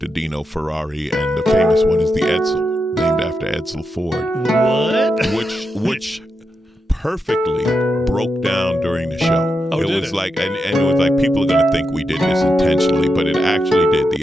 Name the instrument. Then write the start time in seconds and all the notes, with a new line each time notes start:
guzheng
Already playing: A3 A4 B4
1.12 B4
1.46 A3 F#4
1.71 A4
2.21 F#4
2.97 E4
4.12 F#4
4.45 A3 B4
4.49 A4
4.90 E4
7.29 A4
7.65 B2 B4
8.45 C#5
9.21 E3 E5
10.37 B4
10.72 C#3 C#5
11.49 E5
12.13 B5 C#6
12.19 F#3 F#5 A5
12.41 C#4
12.59 F#4
12.78 A4
12.96 C#5
13.34 F#4
13.71 A4